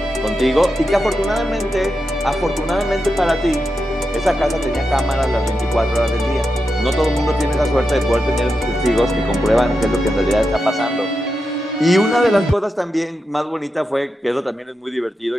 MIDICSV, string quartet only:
0, 0, Header, 1, 2, 480
1, 0, Start_track
1, 0, Tempo, 483871
1, 870, Time_signature, 4, 2, 24, 8
1, 12437, End_track
2, 0, Start_track
2, 0, Title_t, "String quartet"
2, 0, Program_c, 0, 48
2, 0, Note_on_c, 0, 50, 57
2, 0, Note_on_c, 0, 59, 52
2, 0, Note_on_c, 0, 64, 65
2, 0, Note_on_c, 0, 67, 67
2, 1636, Note_on_c, 0, 78, 73
2, 1773, Note_off_c, 0, 67, 0
2, 5584, Note_off_c, 0, 64, 0
2, 6433, Note_on_c, 0, 69, 70
2, 8549, Note_off_c, 0, 50, 0
2, 8552, Note_on_c, 0, 52, 83
2, 8666, Note_on_c, 0, 61, 74
2, 9970, Note_off_c, 0, 59, 0
2, 10467, Note_off_c, 0, 69, 0
2, 10469, Note_off_c, 0, 61, 0
2, 10471, Note_off_c, 0, 52, 0
2, 10473, Note_off_c, 0, 78, 0
2, 12437, End_track
0, 0, End_of_file